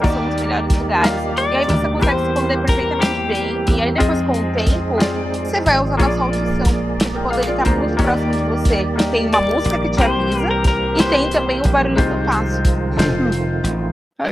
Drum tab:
CC |x-----|------|------|------|
HH |-xxxxx|xxxxxx|xxxxxx|xxxxxx|
SD |--oo--|--oo--|--oo--|--oo--|
BD |o-o---|o-o--o|o-o---|o-o--o|

CC |------|------|------|
HH |xxxxxx|xxxxxx|xxxxxx|
SD |--oo--|--oo--|---o--|
BD |o-o---|o-o--o|o-o---|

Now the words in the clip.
são os melhores lugares. E aí você consegue esconder perfeitamente bem. E aí depois, com o tempo, você vai usar da sua audição. Porque quando ele tá muito próximo de você, tem uma música que te avisa. E tem também o barulho do passo. Hum. É